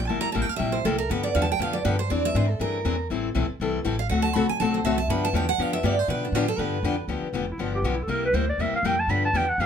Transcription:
0.07 upright bass G1, steel-string acoustic guitar C3 G3 A#3 E4 G4 A5
0.21 steel-string acoustic guitar A#5, muted upright bass stroke
0.32 upright bass A1, steel-string acoustic guitar C3 G3 A#3 E4 G4 A5
0.42 steel-string acoustic guitar G5
0.49 steel-string acoustic guitar F5, muted upright bass stroke
0.56 upright bass A#1, steel-string acoustic guitar C3 G3 A#3 E4 G4 E5
0.72 steel-string acoustic guitar C5
0.85 upright bass C2, steel-string acoustic guitar C3 G3 A#3 E4 G4 A4
0.98 steel-string acoustic guitar A#4
1.09 upright bass G2, steel-string acoustic guitar D3 F3 B3 D4 G4 B4
1.23 steel-string acoustic guitar D5
1.35 upright bass E2, steel-string acoustic guitar D3 F3 B3 D4 G4 F5
1.42 steel-string acoustic guitar A5
1.52 steel-string acoustic guitar G5
1.59 upright bass F2, steel-string acoustic guitar D3 F3 B3 D4 G4 F5
1.73 steel-string acoustic guitar D5
1.85 upright bass G2, steel-string acoustic guitar D3 F3 B3 D4 G4 B4
1.99 steel-string acoustic guitar C5
2.10 upright bass E2, steel-string acoustic guitar E3 C4 D4 G#4 D5
2.25 steel-string acoustic guitar E5
2.35 upright bass G#2, steel-string acoustic guitar E3 C4 D4 G#4 C5
2.49 steel-string acoustic guitar A4
2.60 upright bass G2, steel-string acoustic guitar E3 C4 D4 G#4 A#4
2.85 upright bass E2, steel-string acoustic guitar E3 C4 D4 G#4
3.10 upright bass A1, steel-string acoustic guitar E3 G3 C4 E4 A4
3.35 upright bass B1, steel-string acoustic guitar E3 G3 C4 E4 A4
3.49 muted upright bass stroke
3.60 upright bass C2, steel-string acoustic guitar E3 G3 C4 E4 A4
3.85 upright bass A1, steel-string acoustic guitar E3 G3 C4 E4 A4
3.99 steel-string acoustic guitar F5
4.09 upright bass D2, steel-string acoustic guitar D3 A3 C4 F#4 A4 F#5
4.22 steel-string acoustic guitar A5
4.33 upright bass C2, steel-string acoustic guitar D3 A3 C4 F#4 A4 B5
4.49 steel-string acoustic guitar G#5, muted upright bass stroke
4.60 upright bass B1, steel-string acoustic guitar D3 A3 C4 F#4 A4 A5
4.74 steel-string acoustic guitar C5
4.84 upright bass C2, steel-string acoustic guitar D3 A3 C4 F#4 A4 E5
4.98 steel-string acoustic guitar A5
5.08 upright bass G2, steel-string acoustic guitar D3 F3 B3 D4 G4 B5
5.25 steel-string acoustic guitar A5
5.33 upright bass E2, steel-string acoustic guitar D3 F3 B3 D4 G4 G5
5.49 steel-string acoustic guitar F#5
5.58 upright bass F2, steel-string acoustic guitar D3 F3 B3 D4 G4 F5
5.73 steel-string acoustic guitar E5
5.83 upright bass G2, steel-string acoustic guitar D3 F3 B3 D4 G4 D5
5.99 steel-string acoustic guitar C5
6.08 upright bass B2, steel-string acoustic guitar D3 F3 B3 D4 G4 B4
6.25 steel-string acoustic guitar D4
6.32 upright bass A2, steel-string acoustic guitar D3 F3 B3 D4 F4 G4
6.48 steel-string acoustic guitar A4
6.58 upright bass G2, steel-string acoustic guitar D3 F3 B3 D4 G4 B4
6.83 upright bass F2, steel-string acoustic guitar D3 F3 B3 D4 G4
7.08 upright bass D2, steel-string acoustic guitar D3 F3 B3 D4 G4
7.22 muted upright bass stroke
7.33 upright bass F1, steel-string acoustic guitar D3 F3 B3 D4 G4
7.51 clarinet E4
7.58 upright bass G1, steel-string acoustic guitar D3 F3 B3 D4 G4, clarinet F4
7.75 clarinet G4
7.82 upright bass B1, steel-string acoustic guitar D3 F3 B3 D4 G4
7.87 clarinet F4
7.95 clarinet E4
8.03 clarinet A4
8.08 upright bass C2, steel-string acoustic guitar C3 G3 A#3 E4 G4, clarinet A#4
8.25 clarinet B4
8.33 upright bass D2, steel-string acoustic guitar C3 G3 A#3 E4 G4, clarinet C5
8.49 clarinet D5
8.58 upright bass E2, steel-string acoustic guitar C3 G3 A#3 E4 G4, clarinet E5
8.73 clarinet F5, muted upright bass stroke
8.83 upright bass F2, steel-string acoustic guitar C3 G3 A#3 E4 G4, clarinet G5
9.00 clarinet A5
9.07 upright bass G2, steel-string acoustic guitar D3 F3 B3 D4 G4, clarinet B5
9.25 clarinet A5
9.33 upright bass E2, steel-string acoustic guitar D3 F3 B3 D4 G4, clarinet G5
9.49 clarinet F#5
9.58 upright bass F2, steel-string acoustic guitar D3 F3 B3 D4 G4, clarinet F5

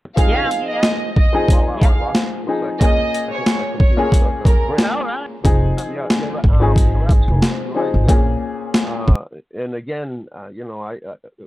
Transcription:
0.16 upright piano F3 C4 D#4 G#4, violin section F5, kick, closed hi-hat
0.51 closed hi-hat
0.69 violin section D#5
0.83 snare, closed hi-hat
1.16 violin section D#5, kick
1.33 upright piano F3 C4 D#4 G#4
1.48 kick, closed hi-hat
1.82 violin section F5, kick, closed hi-hat
2.15 snare, closed hi-hat
2.47 upright piano F3 C4 D#4 G#4
2.80 upright piano A#2 A#3 C#4 G#4, violin section D#5, kick, closed hi-hat
3.14 closed hi-hat
3.33 violin section C#5
3.46 snare, closed hi-hat
3.80 violin section C#5, kick
3.97 upright piano A#2 A#3 C#4 G#4
4.12 kick, closed hi-hat
4.45 violin section A#4, kick, closed hi-hat
4.78 snare, closed hi-hat
5.44 upright bass F1, upright piano F3 C4 D#4 G#4, kick, closed hi-hat
5.78 closed hi-hat
6.10 snare, closed hi-hat
6.44 upright bass G#1, kick
6.60 upright piano F3 C4 D#4 G#4
6.76 kick, closed hi-hat
7.09 kick, closed hi-hat
7.28 upright bass F1
7.42 snare, closed hi-hat
7.74 upright piano F3 C4 D#4 G#4
7.94 upright bass G#1
8.08 upright bass A#1, upright piano A#2 A#3 C#4 G#4, kick, closed hi-hat
8.74 snare, closed hi-hat
9.08 upright bass G#1, kick

